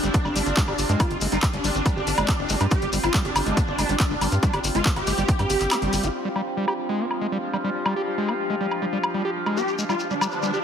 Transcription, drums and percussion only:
0.03 closed hi-hat, shekere
0.14 kick, closed hi-hat, shekere
0.25 high woodblock, shekere
0.36 open hi-hat, shekere
0.46 closed hi-hat, shekere
0.57 kick, clap, closed hi-hat, shekere
0.68 high woodblock, shekere
0.78 open hi-hat, shekere
0.89 closed hi-hat, shekere
1.00 kick, closed hi-hat, high woodblock, shekere
1.10 closed hi-hat, shekere
1.21 open hi-hat, shekere
1.32 closed hi-hat, shekere
1.43 kick, clap, closed hi-hat, high woodblock, shekere
1.53 closed hi-hat, shekere
1.64 open hi-hat, shekere
1.75 closed hi-hat, shekere
1.86 kick, closed hi-hat, high woodblock, shekere
1.97 shekere
2.07 open hi-hat, shekere
2.18 closed hi-hat, high woodblock, shekere
2.28 kick, clap, closed hi-hat, shekere
2.39 shekere
2.49 open hi-hat, shekere
2.60 closed hi-hat, high woodblock, shekere
2.71 kick, closed hi-hat, shekere
2.82 closed hi-hat, shekere
2.93 open hi-hat, shekere
3.03 closed hi-hat, high woodblock, shekere
3.14 kick, clap, closed hi-hat, shekere
3.25 closed hi-hat, shekere
3.36 open hi-hat, high woodblock, shekere
3.46 closed hi-hat, shekere
3.57 kick, closed hi-hat, shekere
3.68 shekere
3.78 open hi-hat, high woodblock, shekere
3.89 closed hi-hat, shekere
4.00 kick, clap, closed hi-hat, shekere
4.11 shekere
4.21 open hi-hat, high woodblock, shekere
4.32 closed hi-hat, shekere
4.43 kick, closed hi-hat, shekere
4.53 closed hi-hat, high woodblock, shekere
4.64 open hi-hat, shekere
4.75 closed hi-hat, shekere
4.85 kick, clap, closed hi-hat, shekere
4.96 closed hi-hat, high woodblock, shekere
5.07 open hi-hat, shekere
5.18 closed hi-hat, shekere
5.28 kick, closed hi-hat, shekere
5.39 closed hi-hat, high woodblock, shekere
5.50 open hi-hat, shekere
5.61 clap, closed hi-hat, shekere
5.71 clap, closed hi-hat, high woodblock, shekere
5.82 closed hi-hat, shekere
5.93 open hi-hat, shekere
6.04 closed hi-hat, shekere
6.36 high woodblock
6.68 high woodblock
7.11 high woodblock
7.53 high woodblock
7.86 high woodblock
8.28 high woodblock
8.71 high woodblock
9.03 high woodblock
9.46 high woodblock
9.57 shekere
9.68 shekere
9.79 shekere
9.89 high woodblock, shekere
9.99 shekere
10.10 shekere
10.21 high woodblock, shekere
10.32 shekere
10.43 shekere
10.53 shekere

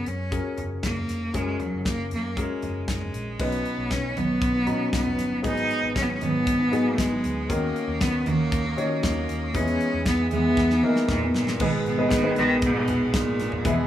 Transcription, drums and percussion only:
0.06 closed hi-hat
0.32 kick, closed hi-hat
0.58 closed hi-hat, floor tom
0.83 kick, snare, closed hi-hat
0.97 floor tom
1.09 snare, closed hi-hat
1.34 kick, closed hi-hat
1.60 closed hi-hat, floor tom
1.85 kick, snare, closed hi-hat
2.11 closed hi-hat
2.37 kick, closed hi-hat
2.62 closed hi-hat, floor tom
2.88 kick, snare, closed hi-hat
3.01 floor tom
3.14 closed hi-hat
3.40 kick, crash
3.52 closed hi-hat
3.66 closed hi-hat
3.91 kick, snare, closed hi-hat
4.17 closed hi-hat, floor tom
4.42 kick, closed hi-hat
4.67 closed hi-hat
4.93 kick, snare, closed hi-hat
5.06 floor tom
5.18 snare, closed hi-hat
5.44 kick, closed hi-hat
5.57 closed hi-hat
5.71 closed hi-hat
5.96 kick, snare, closed hi-hat
6.21 closed hi-hat, floor tom
6.47 kick, closed hi-hat
6.73 closed hi-hat
6.98 kick, snare, closed hi-hat
7.24 closed hi-hat
7.50 kick, closed hi-hat
7.76 closed hi-hat
8.01 kick, snare, closed hi-hat
8.26 closed hi-hat, floor tom
8.52 kick, closed hi-hat
8.78 closed hi-hat
9.03 kick, snare, closed hi-hat
9.29 closed hi-hat
9.54 kick, closed hi-hat
9.67 closed hi-hat
9.81 closed hi-hat
10.06 kick, snare, closed hi-hat
10.31 closed hi-hat, floor tom
10.57 kick, snare
10.70 snare
10.96 snare
11.09 kick, snare
11.35 snare
11.47 snare
11.60 kick, crash
11.86 closed hi-hat
12.11 kick, snare, closed hi-hat
12.36 closed hi-hat
12.62 kick, closed hi-hat
12.88 closed hi-hat, floor tom
13.14 kick, snare, closed hi-hat
13.39 snare, closed hi-hat
13.52 floor tom
13.65 kick, closed hi-hat

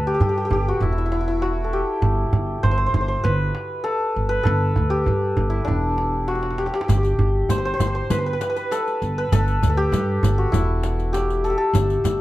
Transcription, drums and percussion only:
0.21 tombak dum
0.51 tombak dum
0.81 tombak dum
1.12 tombak tek
1.26 tombak ka
1.42 tombak tek
1.57 tombak ka
1.73 tombak ka
2.02 tombak dum
2.18 tombak ka
2.33 tombak dum
2.64 tombak dum
2.94 tombak dum
3.25 tombak dum
3.55 tombak tek
3.85 tombak tek
4.00 tombak ka
4.15 tombak ka
4.45 tombak dum
4.61 tombak ka
4.76 tombak dum
5.06 tombak dum
5.21 tombak ka
5.37 tombak dum
5.68 tombak dum
5.98 tombak tek
6.13 tombak ka
6.28 tombak tek
6.35 tombak ka
6.43 tombak tek
6.51 tombak ka
6.58 tombak tek
6.66 tombak ka
6.74 tombak tek
6.81 tombak ka
6.89 riq, tombak dum
7.04 riq, tombak ka
7.19 tombak dum
7.49 riq, tombak dum
7.80 riq, tombak dum
8.10 riq, tombak dum
8.41 riq, tombak tek
8.57 riq, tombak ka
8.71 riq, tombak tek
8.87 riq, tombak ka
9.02 riq, tombak ka
9.32 riq, tombak dum
9.48 riq, tombak ka
9.63 riq, tombak dum
9.93 riq, tombak dum
10.23 riq, tombak dum
10.53 riq, tombak dum
10.83 riq, tombak tek
10.99 riq, tombak ka
11.14 riq, tombak tek
11.30 riq, tombak ka
11.45 riq, tombak ka
11.74 riq, tombak dum
11.90 riq, tombak ka
12.05 riq, tombak dum

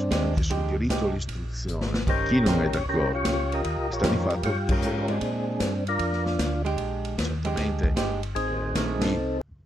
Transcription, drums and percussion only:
0.11 kick, snare, hi-hat pedal, ride
0.37 kick, ride
0.50 kick, ride
0.90 kick, snare, hi-hat pedal, ride
1.29 kick, ride
1.68 hi-hat pedal
1.81 snare
1.94 snare
2.07 kick, crash
2.46 kick, snare, hi-hat pedal, ride
2.73 ride
2.86 kick
3.25 kick, snare, hi-hat pedal, ride
3.52 ride
3.64 kick, ride
4.03 kick, snare, hi-hat pedal, ride
4.30 ride
4.43 kick, ride
4.69 kick, crash
4.82 hi-hat pedal
5.08 ride
5.21 kick, ride
5.60 kick, snare, hi-hat pedal, ride
5.87 ride
5.99 kick, ride
6.12 snare
6.26 snare
6.39 kick, snare, hi-hat pedal, ride
6.66 ride
6.78 kick, ride
7.05 ride
7.18 kick, snare, hi-hat pedal, ride
7.45 ride
7.57 kick, snare, ride
7.83 kick
7.96 kick, snare, hi-hat pedal, ride
8.23 ride
8.36 kick, ride
8.75 kick, snare, hi-hat pedal, ride
9.01 snare, ride

